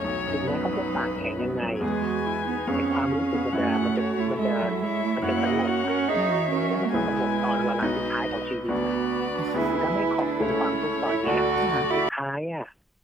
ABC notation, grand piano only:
X:1
M:4/4
L:1/8
Q:1/4=140
K:E
V:1 name="Grand piano"
B,,, F,, B, F, B,,, F,, B, F, | [E,,G,B,G]4 [^E,,B,CG]4 | [F,,CEF]8 | [F,,CEF]8 |
[B,,,B,EG]4 [B,,,B,DF]4 | [K:A] [D,,B,DF]4 [D,,B,EG]4 | [C,,A,EA]4 [D,,DFA]4 |]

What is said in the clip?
ถึงแม้เขาจะปากแข็งยังไงแต่ความรู้สึกมันจะมันจะมันจะมันจะสงบอะอืมและมันจะสงบตอนวาระสุดท้ายของชีวิตน่ะอ๋อคือถ้าไม่ขอบคุณความทุกข์ตอนเนี้ยค่ะสุดท้ายอะ